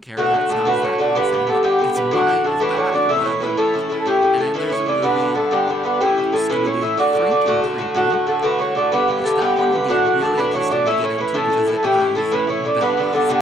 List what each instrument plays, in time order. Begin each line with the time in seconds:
0.17 bouzouki A2 D3 A3 F#4, accordion F#4
0.33 bouzouki A2 D3 A3 F#4
0.49 bouzouki A2 D3 A3 F#4, accordion A4
0.65 bouzouki A2 D3 A3 F#4, accordion B4
0.82 bouzouki A2 D3 A3 F#4, accordion C#5
0.98 bouzouki A2 D3 A3 F#4, accordion D5
1.15 bouzouki G2 D3 B3 G4, accordion B4
1.31 bouzouki G2 D3 B3 G4
1.47 bouzouki G2 D3 B3 G4, accordion A4
1.63 bouzouki G2 D3 B3 G4, accordion G4
1.79 bouzouki G2 D3 B3 G4
1.95 bouzouki G2 D3 B3 G4, accordion B4
2.11 bouzouki A2 E3 D4 F#4, accordion F#4
2.27 bouzouki A2 E3 D4 F#4
2.44 bouzouki A2 E3 D4 F#4, accordion A4
2.60 bouzouki A2 E3 D4 F#4, accordion B4
2.76 bouzouki A2 E3 D4 F#4, accordion C#5
2.93 bouzouki A2 E3 D4 F#4, accordion D5
3.09 bouzouki A2 E3 C#4 E4, accordion E5
3.24 bouzouki A2 E3 C#4 E4, accordion C#5
3.40 bouzouki A2 E3 C#4 E4, accordion B4
3.57 bouzouki A2 E3 C#4 E4, accordion A4
3.74 bouzouki A2 E3 C#4 E4
3.89 bouzouki A2 E3 C#4 E4
4.00 accordion A4
4.06 bouzouki A2 E3 C#4 E4, accordion G4
4.22 bouzouki A2 E3 C#4 E4
4.38 bouzouki A2 E3 C#4 E4, accordion A4
4.54 bouzouki A2 E3 C#4 E4, accordion B4
4.70 bouzouki A2 E3 C#4 E4, accordion C#5
4.86 bouzouki A2 E3 C#4 E4, accordion D5
5.02 bouzouki G2 D3 B3 D4, accordion B4
5.18 bouzouki G2 D3 B3 D4
5.35 bouzouki G2 D3 B3 D4, accordion A4
5.51 bouzouki G2 D3 B3 D4, accordion G4
5.68 bouzouki G2 D3 B3 D4
5.83 bouzouki G2 D3 B3 D4, accordion B4
6.00 bouzouki A2 E3 C#4 E4, accordion G4
6.17 bouzouki A2 E3 C#4 E4
6.32 bouzouki A2 E3 C#4 E4, accordion A4
6.50 bouzouki A2 E3 C#4 E4, accordion B4
6.65 bouzouki A2 E3 C#4 E4, accordion C#5
6.81 bouzouki A2 E3 C#4 E4, accordion E5
6.97 bouzouki A2 D3 A3 F#4, accordion D5
7.13 bouzouki A2 D3 A3 F#4
7.30 bouzouki A2 D3 A3 F#4
7.46 bouzouki A2 D3 A3 F#4
7.62 bouzouki A2 D3 A3 F#4
7.78 bouzouki A2 D3 A3 F#4
7.95 bouzouki A2 D3 A3 F#4, accordion F#4
8.10 bouzouki A2 D3 A3 F#4
8.27 bouzouki A2 D3 A3 F#4, accordion A4
8.43 bouzouki A2 D3 A3 F#4, accordion B4
8.59 bouzouki A2 D3 A3 F#4, accordion C#5
8.75 bouzouki A2 D3 A3 F#4, accordion D5
8.92 bouzouki G2 D3 B3 G4, accordion B4
9.08 bouzouki G2 D3 B3 G4
9.21 bouzouki G2, accordion A4 B4
9.25 bouzouki D3 B3 G4
9.40 bouzouki G2 D3 B3 G4, accordion G4
9.56 bouzouki G2 D3 B3 G4
9.73 bouzouki G2 D3 B3 G4, accordion B4
9.89 bouzouki A2 E3 D4 F#4, accordion F#4
10.05 bouzouki A2 E3 D4 F#4
10.21 bouzouki A2 E3 D4 F#4, accordion A4
10.37 bouzouki A2 E3 D4 F#4, accordion B4
10.53 bouzouki A2 E3 D4 F#4, accordion C#5
10.70 bouzouki A2 E3 D4 F#4, accordion D5
10.86 bouzouki A2 E3 C#4 E4, accordion E5
11.01 bouzouki A2 E3 C#4 E4, accordion C#5
11.18 bouzouki A2 E3 C#4 E4, accordion B4
11.34 bouzouki A2 E3 C#4 E4, accordion A4
11.50 bouzouki A2 E3 C#4 E4
11.66 bouzouki A2 E3 C#4 E4
11.77 accordion A4
11.83 bouzouki A2 E3 C#4 E4, accordion G4
11.98 bouzouki A2 E3 C#4 E4
12.15 bouzouki A2 E3 C#4 E4, accordion A4
12.31 bouzouki A2 E3 C#4 E4, accordion B4
12.47 bouzouki A2 E3 C#4 E4, accordion C#5
12.64 bouzouki A2 E3 C#4 E4, accordion D5
12.81 bouzouki G2 D3 B3 D4, accordion B4
12.97 bouzouki G2 D3 B3 D4
13.13 bouzouki G2 D3 B3 D4, accordion A4
13.29 bouzouki G2 D3 B3 D4, accordion G4